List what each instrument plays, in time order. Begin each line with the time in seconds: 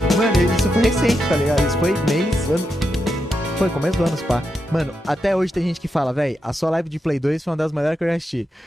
Already playing: string section E3 B3 C#4 G#5, tine electric piano E4 G#4 A4 B4
0.10 horn section E4 G#4 B4, muted clean electric guitar stroke, snare
0.22 clean electric guitar B3 E4 A4, horn section C#4 A4 C#5
0.35 fingered electric bass F#1, clean electric guitar B3 E4 A4, kick, closed hi-hat
0.46 horn section C#4 E4 A4, muted clean electric guitar stroke, closed hi-hat
0.58 fingered electric bass F#2, horn section E4 G#4 B4, kick, closed hi-hat
0.71 horn section C#4 A4 C#5, muted clean electric guitar stroke, closed hi-hat
0.83 clean electric guitar B3 E4 B4, kick, closed hi-hat
0.95 fingered electric bass B1, horn section E4 G#4 B4, muted clean electric guitar stroke, closed hi-hat
1.08 fingered electric bass F#1, muted clean electric guitar stroke, snare
1.19 clean electric guitar B3 E4 A4, horn section C#4 E4 A4, closed hi-hat
1.33 fingered electric bass F1, muted clean electric guitar stroke, closed hi-hat
1.45 muted clean electric guitar stroke, closed hi-hat
1.57 fingered electric bass F#1, string section A3, clean electric guitar B3 E4 A4, tine electric piano E4 G#4 A4 B4, kick, closed hi-hat
1.71 closed hi-hat
1.83 muted clean electric guitar stroke, closed hi-hat
1.95 fingered electric bass A1, clean electric guitar B3 E4 A4, closed hi-hat
2.07 muted clean electric guitar stroke, snare
2.20 clean electric guitar B3 E4 A4
2.32 fingered electric bass F#1, clean electric guitar B3 E4 A4, kick, closed hi-hat
2.45 muted clean electric guitar stroke, closed hi-hat
2.57 closed hi-hat
2.69 fingered electric bass F#1, muted clean electric guitar stroke, snare, closed hi-hat
2.81 fingered electric bass F#2, clean electric guitar B3 E4 B4, kick, closed hi-hat
2.94 muted clean electric guitar stroke, kick, closed hi-hat
3.06 fingered electric bass C#2, clean electric guitar B3 E4 A4, snare
3.19 muted clean electric guitar stroke
3.31 fingered electric bass A1, string section C#3 A#3 G4, tine electric piano E4 G4 A#4 C#5, muted clean electric guitar stroke, kick, crash
3.44 clean electric guitar C#4 G4 A#4, snare, closed hi-hat
3.56 clean electric guitar C#4 G4 A#4, closed hi-hat
3.69 closed hi-hat
3.81 muted clean electric guitar stroke, closed hi-hat
3.93 fingered electric bass G1, horn section C#4 E4 A4, clean electric guitar C#4 G4 A#4, kick, closed hi-hat
4.05 horn section E4 G4 B4, muted clean electric guitar stroke, snare
4.18 clean electric guitar C#4 G4 A#4, horn section G4 A#4 C#5, closed hi-hat
4.30 fingered electric bass A#1, clean electric guitar C#4 G4 A#4, kick, closed hi-hat
4.43 horn section C#4 E4 A4, muted clean electric guitar stroke, closed hi-hat
4.55 horn section C#4 E4 A4, kick, closed hi-hat
4.67 fingered electric bass A1, horn section E4 G4 B4, muted clean electric guitar stroke, closed hi-hat
4.80 fingered electric bass A2, clean electric guitar C#4 G4 C#5, kick, closed hi-hat
4.92 horn section E4 G4 B4, muted clean electric guitar stroke, closed hi-hat
5.05 fingered electric bass A1, muted clean electric guitar stroke, snare
5.17 horn section C#4 E4 A4, clean electric guitar C#4 G4 A#4, closed hi-hat
5.29 fingered electric bass C#2, muted clean electric guitar stroke, closed hi-hat
5.42 muted clean electric guitar stroke, snare, closed hi-hat
5.53 fingered electric bass D2, string section F#3 G#3 E4, clean electric guitar C#4 F#4 G#4, tine electric piano E4 F#4 G#4 B4, kick, closed hi-hat
5.62 tine electric piano C#5
5.79 muted clean electric guitar stroke, closed hi-hat
5.91 fingered electric bass F#2, clean electric guitar C#4 F#4 G#4, closed hi-hat
6.04 muted clean electric guitar stroke, snare
6.17 clean electric guitar C#4 F#4 G#4
6.28 fingered electric bass D2, clean electric guitar C#4 F#4 G#4, kick, closed hi-hat
6.41 muted clean electric guitar stroke, closed hi-hat
6.53 high tom
6.66 fingered electric bass D2, muted clean electric guitar stroke, high tom
6.77 fingered electric bass D3, clean electric guitar C#4 F#4 A4, mid tom
6.90 muted clean electric guitar stroke, mid tom
7.02 fingered electric bass G1, string section C3 G3 A#3 F4, tine electric piano F4 A4 A#4 C5, muted clean electric guitar stroke, mid tom
7.15 clean electric guitar C4 F4 A#4, mid tom
7.27 fingered electric bass F#1, muted clean electric guitar stroke, floor tom
7.40 muted clean electric guitar stroke, floor tom